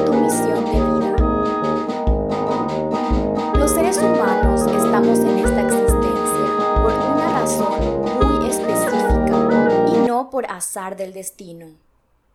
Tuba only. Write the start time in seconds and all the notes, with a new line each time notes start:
Already playing: D#2
0.29 A#1
0.73 D#2
1.18 G#1
1.61 D#2
2.07 G#1
2.66 D#2
3.11 G#1
3.55 D#2
3.99 A#1
4.42 D#2
5.01 A#1
5.45 D#2
5.88 G#1
6.31 D#2
6.74 G#1
7.34 D#2
7.78 C#2
8.21 D#2
8.67 A#1
9.10 D#2
9.67 A#1